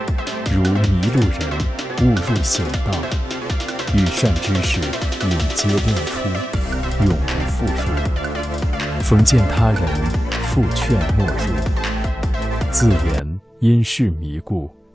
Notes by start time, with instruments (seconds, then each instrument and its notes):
Already playing: ambient pad A2 G3 C4, harp A4 D5 E5 G5, synth pluck C5 E5
0.00 supersaw synth A3 G4 C5 E5 A5, harp G4
0.08 harp C5, kick, closed hi-hat
0.18 supersaw synth A3 G4 C5 E5 A5, synth pluck C5 E5
0.27 harp A4, snare, closed hi-hat
0.37 harp A5
0.46 ambient pad C3 A#3 F4, supersaw synth C4 G4 A#4 D5 F5, synth pluck D5 F5, kick, snare, closed hi-hat, riser
0.56 harp G4
0.65 snare, closed hi-hat, high woodblock
0.75 supersaw synth C4 G4 A#4 D5 F5, synth pluck C5 E5, harp C5
0.84 harp G4, kick, snare, closed hi-hat
1.03 harp F5, snare, open hi-hat
1.08 closed hi-hat
1.13 supersaw synth C4 G4 A#4 D5 A5, harp G4, closed hi-hat
1.18 closed hi-hat
1.22 supersaw synth C4 G4 A#4 D5 F5, synth pluck D5 F5, kick, snare, closed hi-hat
1.33 harp G4
1.41 snare, closed hi-hat
1.51 supersaw synth C4 G4 A#4 D5 F5, synth pluck C5 E5, harp C5
1.60 harp G4, kick, snare, closed hi-hat
1.79 ambient pad D2, harp F5, snare, closed hi-hat
1.89 supersaw synth C4 G4 A4 D5 A5, harp G4
1.98 supersaw synth C4 G4 A4 D5 F5, synth pluck D5 F5, kick, snare, closed hi-hat
2.08 harp G4
2.17 snare, closed hi-hat, high woodblock
2.27 supersaw synth C4 G4 A4 D5 F5, synth pluck C5 E5, harp C5
2.36 harp G4, kick, snare, closed hi-hat
2.55 harp F5, snare, open hi-hat
2.60 closed hi-hat
2.65 supersaw synth C4 G4 A4 D5 A5, harp G4, closed hi-hat
2.69 closed hi-hat
2.74 supersaw synth C4 G4 A4 D5 F5, synth pluck D5 F5, kick, snare, closed hi-hat
2.85 harp G4
2.93 snare, closed hi-hat
3.03 supersaw synth C4 G4 A4 D5 F5, synth pluck C5 E5, harp C5
3.12 harp G4, kick, snare, closed hi-hat
3.31 harp F5, snare, closed hi-hat
3.41 supersaw synth C4 G4 A4 D5 A5, harp G4
3.50 ambient pad A#2 A3 D4, supersaw synth C4 G4 A#4 D5 F5, synth pluck D5 F5, kick, snare, closed hi-hat
3.60 harp G4, snare
3.68 snare, closed hi-hat, high woodblock
3.79 supersaw synth C4 G4 A#4 D5 F5, synth pluck C5 E5, harp C5, snare
3.87 supersaw synth C4 G4 A#4 D5 F5, synth pluck D5 F5, kick, snare, closed hi-hat
3.98 harp G4, snare
4.06 snare, open hi-hat
4.12 closed hi-hat
4.17 supersaw synth C4 G4 A#4 D5 F5, harp C5, synth pluck C5 E5, snare, closed hi-hat
4.21 closed hi-hat
4.25 supersaw synth C4 G4 A#4 D5 F5, synth pluck D5 F5, kick, snare, closed hi-hat
4.36 harp G4, snare
4.44 snare, closed hi-hat
4.55 supersaw synth C4 G4 A#4 D5 F5, synth pluck C5 E5, harp C5, snare
4.63 supersaw synth C4 G4 A#4 D5 F5, synth pluck D5 F5, kick, snare, closed hi-hat
4.74 harp G4, snare
4.82 snare, closed hi-hat
4.93 supersaw synth C4 G4 A#4 D5 F5, synth pluck C5 E5, harp C5, snare
5.01 ambient pad A2 G3 C4, supersaw synth C4 G4 A4 D5 E5, synth pluck D5 E5, kick, snare, closed hi-hat
5.12 harp G4, snare
5.20 supersaw synth C4 G4 A4 D5 E5, synth pluck D5 E5, snare, closed hi-hat, high woodblock
5.31 harp G4, snare
5.39 supersaw synth C4 G4 A4 D5 E5, synth pluck D5 E5, kick, snare, closed hi-hat
5.50 harp G4, snare
5.58 supersaw synth C4 G4 A4 D5 E5, synth pluck D5 E5, snare, open hi-hat
5.64 closed hi-hat
5.69 harp G4, snare, closed hi-hat
5.73 closed hi-hat
5.77 supersaw synth C4 G4 A4 D5 E5, synth pluck D5 E5, kick, snare, closed hi-hat, swell
5.88 harp G4, snare
5.96 supersaw synth C4 G4 A4 D5 E5, synth pluck D5 E5, snare, closed hi-hat
6.07 harp G4, snare
6.16 synth pluck D5 E5
6.35 synth pluck D5 E5
6.53 detuned saw bass C2, supersaw synth C4 G4 A#4 D5 F5, synth pluck D5 F5, digital synth lead F5, kick, closed hi-hat, crash, impact
6.64 harp G4
6.72 closed hi-hat, high woodblock
6.83 supersaw synth C4 G4 A#4 D5 F5, harp C5, synth pluck C5 E5, digital synth lead F5
6.92 harp G4, closed hi-hat
7.02 closed hi-hat
7.06 closed hi-hat
7.10 harp F5, kick, open hi-hat
7.21 supersaw synth C4 G4 A#4 D5 A5, harp G4, digital synth lead A5
7.30 clap, closed hi-hat
7.40 synth pluck D5 F5, harp G5
7.48 kick, closed hi-hat
7.59 supersaw synth C4 G4 A#4 D5 A5, harp G4, digital synth lead A5
7.67 harp C5, closed hi-hat
7.78 supersaw synth D4 A4 C5 E5 F5, synth pluck D5 F5, digital synth lead F5
7.86 detuned saw bass D2, harp A4, closed hi-hat
7.97 synth pluck C5 E5, harp F5
8.05 supersaw synth D4 A4 C5 E5 F5, digital synth lead F5, kick, closed hi-hat
8.16 harp A4, synth pluck D5 F5
8.24 closed hi-hat, high woodblock
8.35 supersaw synth D4 A4 C5 E5 F5, synth pluck F4 D5, harp D5, digital synth lead F5
8.43 harp A4, closed hi-hat
8.54 closed hi-hat
8.58 closed hi-hat
8.62 harp F5, kick, open hi-hat
8.73 supersaw synth D4 A4 C5 E5 F5, harp A4, synth pluck D5 F5, digital synth lead F5
8.81 clap, closed hi-hat
8.92 harp A5
9.00 synth pluck E5 G5, kick, closed hi-hat
9.11 supersaw synth D4 A4 C5 E5 F5, harp A4, digital synth lead F5
9.19 harp D5, kick, closed hi-hat
9.30 supersaw synth D4 A4 C5 E5 F5, synth pluck D5 F5, digital synth lead F5
9.38 harp A4, closed hi-hat
9.49 harp F5
9.57 detuned saw bass A#1, supersaw synth A#3 A#4 C5 D5 A5, synth pluck F5 A5, digital synth lead A5, kick, closed hi-hat
9.68 harp A4
9.76 closed hi-hat, high woodblock
9.87 supersaw synth A#3 A#4 C5 D5 A5, synth pluck A#4 G5, harp D5, digital synth lead A5
9.95 harp A4, closed hi-hat
10.06 closed hi-hat
10.10 closed hi-hat
10.14 harp F5, kick, open hi-hat
10.25 supersaw synth A#3 A#4 C5 D5 C6, harp A4, digital synth lead C6
10.33 clap, closed hi-hat
10.44 synth pluck F5 A5, harp A5
10.52 kick, closed hi-hat
10.63 supersaw synth A#3 A#4 C5 D5 C6, harp A4, digital synth lead C6
10.71 harp D5, closed hi-hat
10.82 supersaw synth A#3 A#4 C5 D5 A5, synth pluck F5 A5, digital synth lead A5
10.90 harp A4, closed hi-hat
11.01 synth pluck E5 G5, harp F5
11.09 detuned saw bass A1, supersaw synth A3 G4 C5 E5 A5, digital synth lead A5, kick, closed hi-hat
11.20 harp G4, synth pluck C5 A5
11.28 closed hi-hat, high woodblock
11.39 supersaw synth A3 G4 C5 E5 A5, synth pluck C5 E5, harp C5, digital synth lead A5
11.47 harp G4, closed hi-hat
11.58 closed hi-hat
11.62 kick, closed hi-hat
11.66 harp E5, open hi-hat
11.76 supersaw synth A3 G4 C5 E5 A5, harp G4, synth pluck C5 A5, digital synth lead A5
11.85 clap, closed hi-hat
11.96 harp G5
12.04 synth pluck C5 E5, kick, closed hi-hat
12.15 harp G4
12.23 supersaw synth A3 G4 C5 E5 A5, harp C5, digital synth lead A5, kick, closed hi-hat
12.34 synth pluck C5 E5
12.42 harp A4, closed hi-hat
12.53 harp A5
12.61 detuned saw bass C2, supersaw synth C4 G4 A#4 D5 F5, synth pluck D5 F5, digital synth lead F5, kick, closed hi-hat
12.72 harp G4
12.80 closed hi-hat, high woodblock
12.90 supersaw synth C4 G4 A#4 D5 F5, synth pluck C5 E5, harp C5, digital synth lead F5
12.99 harp G4, closed hi-hat
13.10 closed hi-hat
13.14 closed hi-hat